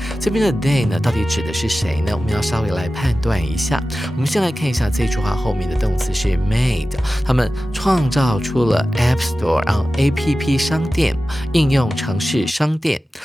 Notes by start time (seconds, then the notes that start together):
Already playing: G#1 D#3 G#3 B3 F#4
0.11 cajon slap
0.35 cajon slap
0.41 cajon slap
0.47 cajon slap
0.53 cajon slap
0.59 cajon slap
0.84 G#2, cajon bass
1.08 D#2 A#3 C#4 A#4, cajon bass
1.57 cajon slap
1.82 D#2, cajon bass
2.07 cajon slap
2.31 G#4, cajon slap
2.37 cajon slap
2.44 cajon slap
2.50 cajon slap
2.56 cajon slap
3.05 B1 B3 F#4, cajon bass
3.54 cajon slap
3.79 cajon slap
3.91 F#2
4.04 cajon slap
4.28 cajon slap
4.34 cajon slap
4.40 cajon slap
4.46 cajon slap
4.53 cajon slap
4.77 B1, cajon bass
5.01 F#1 C#3 F#3 F#4, cajon bass
5.51 cajon slap
5.75 F#1, cajon bass
6.01 cajon slap
6.25 F#1, cajon bass
6.33 cajon slap
6.41 cajon slap
6.49 cajon slap
6.57 cajon slap
6.66 cajon slap
6.98 G#1 D#3 G#3 B3, cajon bass
7.48 cajon slap
7.72 cajon slap
7.97 cajon slap
8.21 cajon slap
8.27 cajon slap
8.34 cajon slap
8.40 cajon slap
8.46 cajon slap
8.70 G#2, cajon bass
8.95 D#2 A#3 C#4 A#4, cajon bass
9.44 cajon slap
9.69 D#2, cajon bass
9.94 cajon slap
10.18 G#4, cajon slap
10.24 cajon slap
10.30 cajon slap
10.36 cajon slap
10.42 cajon slap
10.92 B1 A#3 B3, cajon bass
11.41 cajon slap
11.65 cajon slap
11.78 F#2
11.91 cajon slap
12.15 cajon slap
12.21 cajon slap
12.27 cajon slap
12.33 cajon slap
12.39 cajon slap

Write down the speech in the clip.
这边的 they 呢，到底指的是谁呢？我们要稍微来判断一下。我们先来看一下这句话后面的动词是 made，他们创造出了 App Store，然后 A P P 商店、应用程式商店。